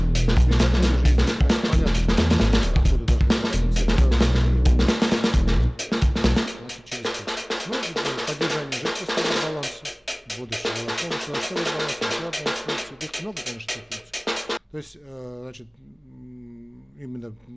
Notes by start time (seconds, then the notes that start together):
Already playing: E1
0.15 closed hi-hat
0.28 snare
0.37 B1, kick, closed hi-hat
0.51 snare
0.60 snare, closed hi-hat
0.73 snare
0.82 snare, closed hi-hat
1.05 kick, closed hi-hat
1.18 snare
1.27 snare, closed hi-hat
1.41 kick
1.49 snare, closed hi-hat
1.63 snare
1.73 E1, kick, closed hi-hat
1.86 snare
1.94 closed hi-hat
2.08 snare
2.17 E2, snare, closed hi-hat
2.30 snare, closed hi-hat
2.40 G#1, snare, closed hi-hat
2.53 snare, closed hi-hat
2.63 D1, closed hi-hat
2.76 kick
2.85 E1, kick, closed hi-hat
3.08 kick, closed hi-hat
3.21 kick
3.30 snare, closed hi-hat
3.44 snare
3.53 E1, closed hi-hat
3.76 closed hi-hat
3.88 snare
3.98 B1, kick, closed hi-hat
4.11 snare
4.21 snare, closed hi-hat
4.35 snare
4.65 kick, closed hi-hat
4.79 snare
4.88 snare, closed hi-hat
5.02 snare, closed hi-hat
5.11 snare, closed hi-hat
5.24 snare, closed hi-hat
5.34 E1, kick, closed hi-hat
5.47 snare
5.56 B1
5.79 closed hi-hat
5.92 snare
6.02 kick, closed hi-hat
6.16 snare
6.24 B1, snare, closed hi-hat
6.36 snare, closed hi-hat
6.47 closed hi-hat
6.69 closed hi-hat
6.92 closed hi-hat
7.05 snare
7.14 closed hi-hat
7.27 snare
7.37 closed hi-hat
7.50 snare
7.60 closed hi-hat
7.72 snare
7.83 closed hi-hat
7.96 snare
8.05 snare, closed hi-hat
8.17 snare
8.27 closed hi-hat
8.41 snare
8.50 snare, closed hi-hat
8.72 closed hi-hat
8.85 snare
8.95 closed hi-hat
9.08 snare
9.17 snare, closed hi-hat
9.24 snare, closed hi-hat
9.30 snare, closed hi-hat
9.35 snare, closed hi-hat
9.40 closed hi-hat
9.63 closed hi-hat
9.85 closed hi-hat
10.08 closed hi-hat
10.30 closed hi-hat
10.52 closed hi-hat
10.65 snare
10.76 closed hi-hat
10.88 snare
10.98 closed hi-hat
11.10 snare
11.21 closed hi-hat
11.34 snare
11.43 closed hi-hat
11.56 snare
11.65 snare, closed hi-hat
11.79 snare
11.89 closed hi-hat
12.01 snare
12.10 snare, closed hi-hat
12.33 closed hi-hat
12.46 snare
12.56 closed hi-hat
12.68 snare
12.78 closed hi-hat
13.01 closed hi-hat
13.14 closed hi-hat
13.37 closed hi-hat
13.46 closed hi-hat
13.68 closed hi-hat
13.92 closed hi-hat
14.14 closed hi-hat
14.27 snare
14.36 closed hi-hat
14.49 snare